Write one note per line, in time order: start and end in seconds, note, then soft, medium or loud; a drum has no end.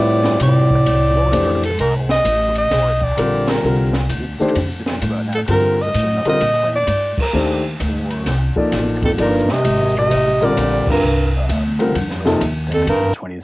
0.00 0.39 A2 medium
0.00 0.40 A2 medium
0.00 0.65 G3 medium
0.00 0.65 C4 medium
0.00 0.65 F4 medium
0.00 0.65 B4 medium
0.00 0.42 D5 loud
0.00 0.65 E5 medium
0.24 snare medium
0.40 1.59 A2 medium
0.40 0.85 C3 loud
0.40 1.61 D5 loud
0.40 hi-hat pedal medium
0.40 ride medium
0.70 kick medium
0.86 1.31 C2 medium
0.86 ride medium
1.32 1.78 F2 medium
1.32 1.60 E3 medium
1.32 1.60 A3 medium
1.32 1.61 D4 medium
1.32 1.61 G4 medium
1.32 1.61 C5 medium
1.32 hi-hat pedal medium
1.32 ride medium
1.63 1.79 A4 medium
1.63 ride medium
1.79 2.24 C2 medium
1.79 1.94 A#4 medium
1.79 ride medium
2.09 2.54 D#5 loud
2.09 snare medium
2.24 2.70 A1 medium
2.24 hi-hat pedal medium
2.24 ride medium
2.55 3.05 D#5 loud
2.55 ride soft
2.71 3.16 B1 medium
2.71 snare soft
2.71 ride medium
3.02 3.51 D5 loud
3.02 kick medium
3.17 3.62 A#1 medium
3.17 3.62 D3 medium
3.17 3.62 G3 medium
3.17 3.63 C4 medium
3.17 3.63 F4 medium
3.17 3.64 A#4 medium
3.17 hi-hat pedal medium
3.17 ride medium
3.48 3.95 A#4 medium
3.48 snare medium
3.48 ride medium
3.63 4.08 C2 medium
3.63 3.91 D3 medium
3.63 3.91 G3 medium
3.63 3.92 C4 medium
3.63 3.92 F4 medium
3.63 3.92 A#4 medium
3.93 snare medium
4.09 4.38 D2 medium
4.09 hi-hat pedal medium
4.09 ride medium
4.40 4.54 D#3 medium
4.40 4.55 A3 medium
4.40 4.55 D4 medium
4.40 4.55 G4 medium
4.40 4.55 C5 medium
4.40 muted upright bass stroke soft
4.55 5.01 F2 medium
4.55 ride medium
4.86 snare medium
5.01 5.47 A2 medium
5.01 hi-hat pedal medium
5.01 ride medium
5.32 5.42 A4 medium
5.32 ride soft
5.48 5.93 G2 medium
5.48 5.76 D3 medium
5.48 5.76 G3 medium
5.48 5.76 C4 medium
5.48 5.77 F4 medium
5.48 5.77 A#4 medium
5.48 5.84 A#4 loud
5.48 ride medium
5.82 6.27 D#5 loud
5.94 6.23 A2 medium
5.94 hi-hat pedal medium
5.94 ride medium
6.25 6.40 D3 medium
6.25 6.40 G3 medium
6.25 6.40 C4 medium
6.25 6.40 F4 medium
6.25 6.40 A#4 medium
6.25 muted upright bass stroke soft
6.25 ride soft
6.29 6.70 D#5 loud
6.41 6.86 A#2 medium
6.41 ride medium
6.76 7.17 D5 loud
6.87 7.15 G2 medium
6.87 hi-hat pedal medium
6.87 ride medium
7.17 muted upright bass stroke soft
7.17 kick medium
7.17 crash medium
7.22 7.63 A#4 medium
7.33 7.78 D#2 medium
7.33 7.61 D#3 medium
7.33 7.61 A3 medium
7.33 7.61 D4 medium
7.33 7.62 G4 medium
7.33 7.62 C5 medium
7.80 8.25 D2 medium
7.80 hi-hat pedal medium
7.80 ride medium
8.10 ride soft
8.26 8.54 C2 medium
8.26 snare soft
8.26 ride medium
8.56 9.15 F3 medium
8.56 9.15 A#3 medium
8.56 9.15 D#4 medium
8.56 9.15 A4 medium
8.56 9.16 D5 medium
8.56 kick medium
8.72 9.17 A1 medium
8.72 snare soft
8.72 hi-hat pedal medium
8.72 ride medium
9.02 9.11 F2 medium
9.02 9.12 A4 medium
9.02 kick medium
9.02 ride soft
9.18 9.47 G1 medium
9.18 9.54 G2 medium
9.18 9.46 F3 medium
9.18 9.46 A#3 medium
9.18 9.46 D#4 medium
9.18 9.46 A4 medium
9.18 9.54 A#4 loud
9.18 9.47 D5 medium
9.18 ride medium
9.48 muted upright bass stroke soft
9.48 snare medium
9.52 9.97 C3 medium
9.52 9.97 D#5 loud
9.65 10.09 G#1 medium
9.65 hi-hat pedal medium
9.65 ride medium
9.98 10.45 C3 medium
9.98 10.46 D#5 loud
10.11 10.56 A1 medium
10.11 ride medium
10.41 10.88 A#2 medium
10.41 11.00 D3 medium
10.41 11.00 G3 medium
10.41 11.00 C4 medium
10.41 11.00 F4 medium
10.41 11.01 A#4 medium
10.41 10.89 D5 loud
10.57 10.85 A#1 medium
10.57 hi-hat pedal medium
10.57 ride medium
10.87 11.32 G2 medium
10.87 muted upright bass stroke soft
10.87 kick medium
10.87 crash medium
10.91 11.32 A#4 medium
11.02 11.48 C2 medium
11.49 11.94 D2 medium
11.49 hi-hat pedal medium
11.49 ride medium
11.79 11.93 D3 medium
11.79 11.94 G3 medium
11.79 11.94 C4 medium
11.79 11.94 F4 medium
11.79 11.95 A#4 medium
11.79 ride soft
11.95 12.40 F2 medium
11.95 ride medium
12.11 snare soft
12.25 12.40 C3 medium
12.25 12.40 F3 medium
12.25 12.40 A#3 medium
12.25 12.40 D#4 medium
12.25 12.40 A4 medium
12.25 snare soft
12.40 12.86 D#2 medium
12.40 hi-hat pedal medium
12.40 ride medium
12.72 12.87 F2 medium
12.72 12.88 A4 medium
12.72 ride soft
12.87 13.14 G2 medium
12.87 13.14 A#4 loud
12.87 ride medium